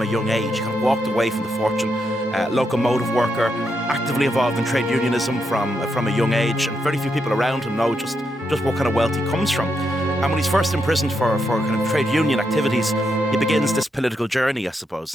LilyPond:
<<
  \new Staff \with { instrumentName = "Violin section" } { \time 6/8 \key a \major \tempo 4. = 44 a''2. | gis''2.~ | gis''2. | a''2.~ |
a''2. | }
  \new Staff \with { instrumentName = "Oboe" } { \time 6/8 \key a \major c''4. c''4 r8 | cis''4 eis''8 ais'4. | gis'4. gis'4. | a'4 cis''4. r8 |
c''4. c''4. | }
  \new Staff \with { instrumentName = "Violin section" } { \time 6/8 \key a \major c''4. c''4. | cis''4 eis''8 ais'4. | gis'4. gis'4. | a'4 cis''2 |
c''4. c''4. | }
  \new Staff \with { instrumentName = "Harp" } { \time 6/8 \key a \major <a, a a'>16 e16 a16 a'16 c''16 a'8 a'8 a'16 a16 e16 | ais,16 eis16 gis16 eis'8 gis'16 cis''16 gis'16 cis''16 eis'16 gis16 eis16 | cis16 cis'16 gis16 eis'16 cis''8 cis''16 gis'16 cis''16 eis'16 gis16 cis'16 | fis,16 cis16 a16 fis'16 cis''16 a'8 a'16 cis''16 fis'16 a16 cis16 |
a,16 e16 a16 e'16 a'16 e'16 a'16 e'16 a'16 e'16 a16 e16 | }
  \new Staff \with { instrumentName = "Viola section" } { \time 6/8 \key a \major <a a'>2. | <cis' eis'>2.~ | <cis' eis'>4. eis'8 cis'8 b8 | <cis' fis'>2. |
<a e'>2. | }
  \new Staff \with { instrumentName = "Cello section" } { \clef bass \time 6/8 \key a \major a,2. | ais,2. | cis2. | fis,2. |
a,2. | }
>>